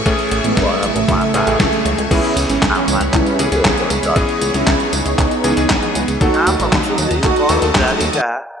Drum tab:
CC |----------------|x---------------|----------------|----------------|
HH |xxxxx-xxxxxxxxxx|xxxxxxxxxxxxxxxx|xxxxxxxxxxxxxxxx|xxxxxxxxxxxxxxxx|
TB |----------------|xxxxxxxxxxxxxxxx|xxxxxxxxxxxxxxxx|xxxxxxxxxxxxxxxx|
CP |----------------|----x---x---x---|----x---x---x---|----x---x---x---|
SD |----o---o---o---|----o-------o---|---oo-------o---|----o-------o---|
BD |o---o---o---o---|o---o---o---o---|o---o---o---o---|o---o---o---o---|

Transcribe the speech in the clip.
Aku ana pepatah amanmu iku bontot. Apa maksudnya yukalu zalika